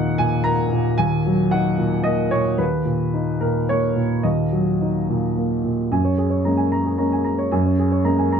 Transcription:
Already playing: D#2 A#2 D#4 F#5
0.18 A#2 G#5
0.44 A#3 A#5
0.72 A#2
0.98 D#2 G#5
1.26 F#3
1.51 D#4 F#5
1.79 A#2
2.04 A#3 D#5
2.31 A#2 C#5
2.58 D#2 B4
2.85 A#2
3.14 D#4
3.41 A#2 A#4
3.69 A#3 C#5
3.96 A#2
4.23 D#2 D#5
4.53 F#3
4.81 D#4
5.09 A#2
5.37 A#3
5.64 A#2
5.91 F#2 G#5
6.05 C#5
6.18 G#4
6.30 C#5
6.45 G#3 A#3 C#4 A#5
6.57 G#5
6.72 A#5
6.86 G#4
6.98 G#3 A#3 C#4 A#5
7.12 G#5
7.24 A#5
7.38 C#5
7.52 F#2 G#5
7.66 C#5
7.79 G#4
7.92 C#5
8.04 G#3 A#3 C#4 A#5
8.18 G#5
8.32 A#5

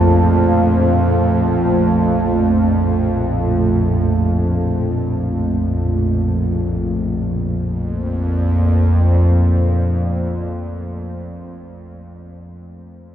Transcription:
Already playing: A#1 F2 A3 F4 A4 C5 F5 A5
6.79 A#1 F2 A#3
6.99 F4
7.17 C5
7.36 D5

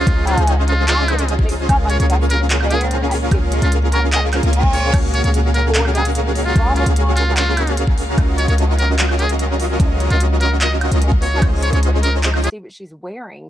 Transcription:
Already playing: F3 D#4 F4
0.07 C#2 C#4 F4 G#4 D#5, kick, closed hi-hat
0.27 F4, closed hi-hat
0.37 C#2 C#4 F4 G#4 C5 D#5, closed hi-hat
0.47 closed hi-hat
0.68 F4, closed hi-hat
0.88 F4, clap, closed hi-hat
1.08 closed hi-hat, high woodblock
1.19 closed hi-hat
1.29 closed hi-hat
1.39 kick
1.49 open hi-hat
1.69 C#2 A#2 G#3 C#4 F4 G#4 A#4 F5, kick, closed hi-hat, high woodblock
1.89 C#5, closed hi-hat
2.00 C#2 C#4 F4 G#4 A#4 C#5 F5, closed hi-hat
2.10 closed hi-hat
2.30 A#4, closed hi-hat
2.50 clap, closed hi-hat
2.61 high woodblock
2.70 G#4, closed hi-hat
2.81 closed hi-hat
2.91 closed hi-hat
3.11 open hi-hat
3.31 C#2 C#4 F4 G#4 A#4 F5, kick, closed hi-hat, high woodblock
3.52 closed hi-hat
3.62 C#2 C#4 F4 G#4 A#4 F5, closed hi-hat
3.72 closed hi-hat
3.92 A#4, closed hi-hat
4.12 D#5, clap, closed hi-hat, reverse cymbal
4.33 clap, closed hi-hat, high woodblock
4.43 C#2 C#4 F4 G#4 A#4 F5, closed hi-hat
4.53 closed hi-hat
4.63 kick
4.73 C#5, open hi-hat
4.94 C#2 C#4 F#4 A#4 F5, kick, closed hi-hat, crash, high woodblock
5.14 C#5, closed hi-hat
5.24 C#2 C#4 F#4 G#4 A#4 C#5 F5, closed hi-hat
5.34 closed hi-hat
5.54 A#4, closed hi-hat
5.75 clap, closed hi-hat
5.85 high woodblock
5.95 G#4, closed hi-hat
6.05 closed hi-hat
6.15 closed hi-hat
6.36 open hi-hat
6.45 F4
6.56 C#2 C#4, kick, closed hi-hat
6.76 F4, closed hi-hat
6.86 C#2 C#4 F#4 G#4 A#4 F5, closed hi-hat
6.96 closed hi-hat
7.16 F4, closed hi-hat
7.36 F4, clap, closed hi-hat
7.57 closed hi-hat, high woodblock
7.67 closed hi-hat
7.77 closed hi-hat
7.87 kick
7.98 open hi-hat
8.18 C#2 C#3 F#3 C#4 F4 D#5, kick, closed hi-hat, high woodblock
8.38 C#5, closed hi-hat
8.48 C#2 C#4 F4 F#4 A#4 C#5 D#5, closed hi-hat
8.58 closed hi-hat
8.79 A#4, closed hi-hat
8.99 clap, closed hi-hat
9.09 high woodblock
9.19 G#4, closed hi-hat
9.29 closed hi-hat
9.39 closed hi-hat
9.60 open hi-hat
9.80 C#2 C#4 F4 F#4, kick, closed hi-hat
10.00 closed hi-hat
10.10 C#2 C#4 F4 F#4 A#4 D#5, closed hi-hat
10.20 closed hi-hat
10.41 A#4, closed hi-hat
10.61 D#5, clap, closed hi-hat
10.81 closed hi-hat, high woodblock
10.91 C#2 C#4 F4 F#4 A#4 D#5, closed hi-hat
11.02 closed hi-hat
11.12 kick
11.22 C#5, open hi-hat
11.42 C#2 F3 C#4 D#4 F4 G#4 C5 D#5, kick, closed hi-hat, high woodblock
11.62 C#5, closed hi-hat
11.73 C#2 C#4 F4 G#4 C5 C#5 D#5, closed hi-hat
11.83 closed hi-hat
12.03 A#4, closed hi-hat
12.23 clap, closed hi-hat
12.34 high woodblock
12.44 G#4, closed hi-hat

